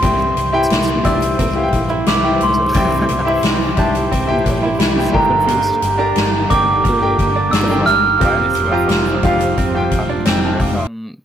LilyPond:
<<
  \new Staff \with { instrumentName = "Glockenspiel" } { \time 4/4 \key c \mixolydian \tempo 4 = 88 c'''4. e'''4. d'''8 c'''8~ | c'''4. r2 bes''8~ | bes''4. d'''4. e'''8 f'''8~ | f'''4. r2 r8 | }
  \new Staff \with { instrumentName = "Grand piano" } { \time 4/4 \key c \mixolydian << { <e' g' c'' g''>8 r16 <e' g' c'' g''>8 r16 <e' g' c'' d''>8 r16 <e' g' c'' f'' g''>8. r16 <e' g' c'' g''>8 r16 | <e' g' c'' g''>8 r16 <e' g' c'' e''>8 r16 <e' g' c'' a''>8 r16 <e' g' c'' g''>8. r16 <e' g' c'' g''>16 <d' g' bes' g''>8~ | <d' g' bes' g''>8 r16 <d' g' bes' bes''>8 r16 <d' g' bes' g''>8 r16 <d' g' bes' g''>8. r16 <d' g' bes' g''>8 r16 | <f' g' c'' g''>8 r16 <f' g' c'' bes''>8 r16 <f' g' c'' f''>8 r16 <f' g' c'' g''>8. <g'' e'''>4 | } \\ { g,4. r2 r8 | g,4. r2 <g, d>8~ | <g, d>4 r2. | c4. r4. <bes'' g'''>16 <a'' f'''>16 <f'' d'''>16 <e'' c'''>16 | } >> }
  \new Staff \with { instrumentName = "Clean electric guitar" } { \time 4/4 \key c \mixolydian c'8 r16 e'8 r16 d'16 r16 c'16 r8 e'16 e'8. r16 | c'8 r16 e'8 r16 d'16 r16 c'16 r8 e'16 e'8. r16 | bes8 r16 d'8 r16 c'16 r16 bes16 r8 d'16 d'8. r16 | c'8 r16 f'8 r16 d'16 r16 c'16 r8 d'16 c'8. r16 | }
  \new Staff \with { instrumentName = "Analog synth pad" } { \time 4/4 \key c \mixolydian << { g'1~ | g'1~ | g'1~ | g'1 | } \\ { <e c'>1~ | <e c'>2.~ <e c'>8 <d bes>8~ | <d bes>1 | <f c'>1 | } >> }
  \new Staff \with { instrumentName = "Picked electric bass" } { \clef bass \time 4/4 \key c \mixolydian c,8 c,8 c,8 c,8 c,8 bes,,8 c,8 c,8 | c,8 c,8 c,8 c,8 c,8 bes,,8 c,8 g,,8~ | g,,8 g,,8 g,,8 g,,8 g,,8 g,,8 g,,8 g,,8 | f,,8 f,,8 f,,8 f,,8 f,,8 e,,8 f,,8 f,,8 | }
  \new DrumStaff \with { instrumentName = "Drums" } \drummode { \time 4/4 <hh bd>8 hh8 <hh sn>8 <hh bd>16 hh16 <hh bd>8 <hh bd>8 <hh sn>8 hh8 | <hh bd>8 hh8 <hh sn>8 <hh bd>16 hh16 <hh bd>8 <hh bd>8 <hh sn>8 <cymc bd>8 | hh8 hh8 <hh sn>8 <hh bd>8 <hh bd>8 <hh bd>8 <hh sn>8 hh8 | <hh bd>8 hh8 <hh sn>8 <hh bd>16 hh16 <hh bd>8 <hh bd>8 <hh sn>8 <hho bd>8 | }
>>